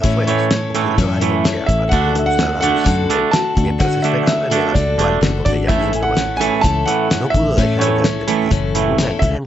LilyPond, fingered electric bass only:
\new Staff \with { instrumentName = "Fingered electric bass" } { \clef bass \time 4/4 \key a \major \tempo 4 = 128 a,2 fis,4. a,,8 | d,2 fis,8 r4 d,8 | d2 cis,8 e,,8 fis,,8 gis,,8 | a,,2 cis,8 r4 a,,8 |
a,2 fis,,4. cis,8 | }